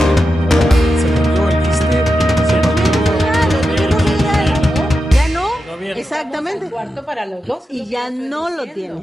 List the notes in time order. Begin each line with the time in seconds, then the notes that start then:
Already playing: D2 G3 A#3 D#4 G4 A#4 D#5
0.00 A#3 D4 G4 C5, clap
0.17 E2, mid tom
0.50 A#3 D4 D#4 G4 A#4, clap, floor tom
0.60 A#3 D4 D#4 G4 A#4, floor tom
0.69 D#2 D#3 A#3 D#4 G4 D#5, kick, clap, crash
0.73 A#4
1.07 high tom
1.16 high tom
1.24 high tom
1.36 high tom
1.50 high tom
1.64 high tom
1.73 high tom
1.81 high tom
1.92 high tom
2.06 mid tom
2.20 mid tom
2.29 mid tom
2.37 mid tom
2.49 mid tom
2.63 mid tom
2.77 mid tom
2.85 mid tom
2.93 mid tom
3.06 mid tom
3.20 mid tom
3.34 mid tom
3.42 mid tom
3.50 mid tom
3.63 mid tom
3.77 mid tom
3.91 mid tom
3.99 mid tom
4.07 floor tom
4.19 floor tom
4.34 floor tom
4.46 floor tom
4.55 floor tom
4.63 floor tom
4.76 floor tom
4.90 floor tom
5.11 kick, crash